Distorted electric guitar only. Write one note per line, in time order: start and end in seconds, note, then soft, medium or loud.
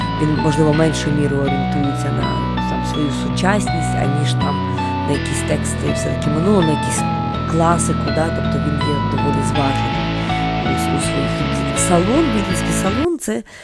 0.00 0.33 F#3 medium
0.00 0.33 A3 medium
0.36 0.70 F#3 medium
0.36 0.70 A3 medium
0.72 1.07 B2 medium
0.72 1.08 F#3 medium
0.72 1.08 B3 medium
1.10 1.43 B2 medium
1.10 1.43 F#3 medium
1.45 1.79 B2 medium
1.45 1.79 F#3 medium
1.82 2.16 B2 medium
1.82 2.16 F#3 medium
2.20 2.54 B2 medium
2.20 2.54 F#3 medium
2.58 2.91 B2 medium
2.58 2.91 F#3 medium
2.94 3.27 B2 medium
2.94 3.27 F#3 medium
3.32 3.64 B2 medium
3.32 3.65 F#3 medium
3.68 4.01 B2 medium
3.68 4.01 F#3 medium
4.04 4.37 B2 medium
4.04 4.38 F#3 medium
4.40 4.74 B2 medium
4.40 4.74 F#3 medium
4.78 5.11 B2 medium
4.78 5.11 F#3 medium
5.14 5.49 E3 medium
5.14 5.49 A3 loud
5.14 5.49 E4 loud
5.50 5.84 E3 medium
5.50 5.84 A3 medium
5.88 6.21 E3 medium
5.88 6.21 A3 medium
6.25 6.58 E3 medium
6.25 6.58 A3 medium
6.61 6.94 E3 medium
6.61 6.94 A3 medium
6.99 7.31 E3 medium
6.99 7.32 A3 medium
7.34 7.67 E3 medium
7.34 7.68 A3 medium
7.71 8.04 E3 medium
7.71 8.05 A3 medium
8.08 8.41 E3 medium
8.08 8.41 A3 medium
8.45 8.78 E3 medium
8.45 8.78 A3 medium
8.82 9.15 E3 medium
8.82 9.15 A3 medium
9.18 9.51 E3 medium
9.18 9.51 A3 medium
9.54 9.90 A2 medium
9.54 9.91 E3 loud
9.54 9.91 A3 loud
9.54 9.92 C#4 loud
9.54 9.92 E4 loud
9.91 10.27 A2 medium
9.91 10.27 E3 medium
9.91 10.28 A3 medium
9.91 10.28 C#4 medium
9.91 10.29 E4 medium
10.28 10.64 A2 loud
10.28 10.64 E3 loud
10.28 10.65 A3 loud
10.28 10.65 C#4 loud
10.28 10.65 E4 loud
10.65 11.01 A2 medium
10.65 11.01 E3 loud
10.65 11.02 A3 medium
10.65 11.02 C#4 loud
10.65 11.02 E4 medium
11.02 11.38 A2 loud
11.02 11.38 E3 medium
11.02 11.39 A3 loud
11.02 11.38 C#4 loud
11.02 11.38 E4 loud
11.39 11.75 A2 medium
11.39 11.75 E3 medium
11.39 11.76 A3 medium
11.39 11.75 C#4 medium
11.39 11.76 E4 medium
11.75 12.12 A2 loud
11.75 12.11 E3 loud
11.75 12.13 A3 loud
11.75 12.12 C#4 loud
11.75 12.12 E4 loud
12.12 12.48 A2 medium
12.12 12.48 E3 medium
12.12 12.49 A3 medium
12.12 12.48 C#4 medium
12.12 12.49 E4 medium
12.49 12.86 A2 medium
12.49 12.85 E3 loud
12.49 12.86 A3 loud
12.49 12.86 C#4 loud
12.49 12.86 E4 loud
12.86 13.05 A2 medium
12.86 13.05 E3 medium
12.86 13.05 A3 loud
12.86 13.05 C#4 loud
12.86 13.05 E4 loud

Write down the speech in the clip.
він, можливо, меншу міру орієнтується на там, свою сучасність, аніж там на якісь тексти все-таки минулого, на якісь класику, да? тобто він є доволі зваженим у у своїх. Тобто Салон, віденський салон, це,